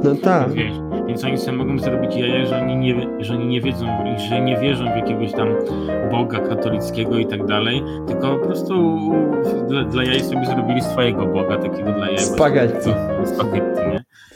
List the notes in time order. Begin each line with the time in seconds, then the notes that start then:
Already playing: F#3 G#3 A#3 C4 F4
0.22 F#3 G#3 A#3 C4 F4
0.57 D#2
0.91 F#3 G#3 A#3 C4 F4
1.25 F#3 G#3 A#3 C4 F4
1.59 D#2 G3
1.83 C5 D#5
1.93 F3 G3 C4 C#4 D#4
2.27 F3 G3 C4 C#4 D#4
2.31 G4 C5
2.51 C5 E5
2.61 C2
2.95 A#3 C4 E4
3.29 A#3 C4 E4
3.63 F2
3.86 F5 G#5
3.98 G#3 D#4 F4
4.31 G#3 D#4 F4 C5 F5
4.52 C5 D#5
4.67 A#1
4.86 F5
4.90 D5
5.01 G#3 A#3 C4 D4 G4
5.33 G#3 A#3 C4 D4 G4 D5
5.38 A#4
5.54 C5
5.58 G#4
5.69 D#2 G3
5.88 C5 D#5
6.02 G3 C4 C#4 D#4 F4
6.36 G3 C4 C#4 D#4 F4 G4 C5
6.58 A#4 D5
6.71 A#1
7.04 G#3 A#3 C4 D4 G4
7.39 G#3 A#3 C4 D4 G4
7.73 D#2
8.07 F3 G3 C4 C#4 D#4
8.11 C#5
8.31 A#4
8.41 F3 G3 C4 C#4 D#4
8.77 G#2
9.10 F#3 G#3 A#3 C4 F4 C5
9.32 A#4
9.44 F#3 G#3 A#3 C4 F4
9.79 D#2
10.12 F3 G3 C4 C#4 D#4
10.36 F#5
10.46 F3 G3 C4 C#4 D#4 G5
10.69 F5
10.80 A#1
10.84 D#5
11.04 G4
11.14 F3 G3 C4 C#4 D#4
11.18 A#4
11.38 C#5
11.47 F3 G3 C4 C#4 D#4
11.52 C5
11.73 C#5
11.82 G#2
11.86 D#5
12.07 C#5
12.16 F#3 G#3 A#3 C4 F4
12.21 C5
12.41 A#4
12.50 F#3 G#3 A#3 C4 F4
12.55 C5
12.75 D5
12.84 D#2
12.89 D#5
13.09 C#5
13.17 F#3 G#3 A#3 C4 F4
13.23 C5
13.43 A#4
13.52 F#3 G#3 A#3 C4 F4
13.56 C5
13.77 D#5
13.85 D#2 G3
13.91 C#5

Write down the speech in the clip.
No tak. Wiesz, więc oni sobie mogą zrobić jaja, że oni nie, że oni nie wiedzą, że nie wierzą w jakiegoś tam Boga katolickiego i tak dalej, tylko po prostu dla, dla jaj sobie zrobili swojego Boga, takiego dla jaj. Spaghetti. Właśnie, spaghetti, nie?